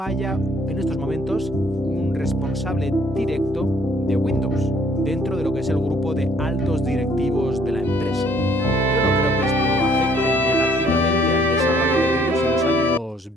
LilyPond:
<<
  \new Staff \with { instrumentName = "Violin" } { \time 3/4 \key c \major \tempo 4 = 84 r2. | r2. | r2. | r2 b'8 c''8~ |
c''4 g''4 e''4 | d''4 c''4 c''8 d''8 | }
  \new Staff \with { instrumentName = "Cello" } { \time 3/4 \key c \major r2. | r2. | r2. | r2. |
a'4 g'8 e'8 g'8 e'8 | g'4 a'8 g'8 e'4 | }
  \new Staff \with { instrumentName = "Viola" } { \time 3/4 \key c \major r2. | r2. | r2. | r2. |
e'4 d'8 c'8 e'8 g'8 | g'2 e'4 | }
  \new Staff \with { instrumentName = "Grand piano" } { \time 3/4 \key c \major \tuplet 3/2 { c,8 g,8 c'8 e'8 g'8 e'8 g,8 c'8 g,8 } | \tuplet 3/2 { c,8 c'8 g,8 e'8 g'8 e'8 g,8 c'8 g,8 } | \tuplet 3/2 { c,8 g,8 c'8 e'8 g'8 e'8 g,8 c'8 g,8 } | \tuplet 3/2 { c,8 g,8 b8 f'8 g'8 f'8 g,8 b8 g,8 } |
c,8 g,8 c'8 e'8 g'8 e'8 | e,8 e8 c'8 e'8 g'8 e'8 | }
>>